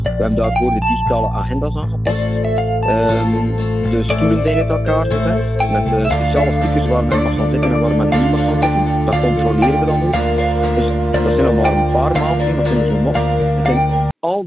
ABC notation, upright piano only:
X:1
M:4/4
L:1/8
Q:1/4=119
K:Dm
V:1 name="Upright piano"
z8 | z8 | z8 | [F,DAd]2 [F,DAd]2 [F,DAd]2 [F,DAf]2 |
[F,DAd]2 [F,DAd]2 [F,DAd]2 [F,DAd]2 | [F,DBd]2 [F,DBf]2 [F,DBc]2 [F,DBd]2 | [F,DBe]2 [F,DBf]2 [F,DBd]2 [F,DBd]2 |]
V:2 name="Upright piano" clef=bass
z8 | z8 | z8 | [D,,D,]8 |
[D,,D,]8 | [D,,D,]8 | [D,,D,]8 |]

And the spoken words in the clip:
We hebben daarvoor de digitale agenda's aangepast. Um, de stoelen zijn uit elkaar gezet met speciale stickers waar men mag gaan zitten en waar men niet mag gaan zitten. Dat controleren we dan ook. Dus dat zijn nog maar een paar maatregelen, dat zijn er zo nog. Het zijn al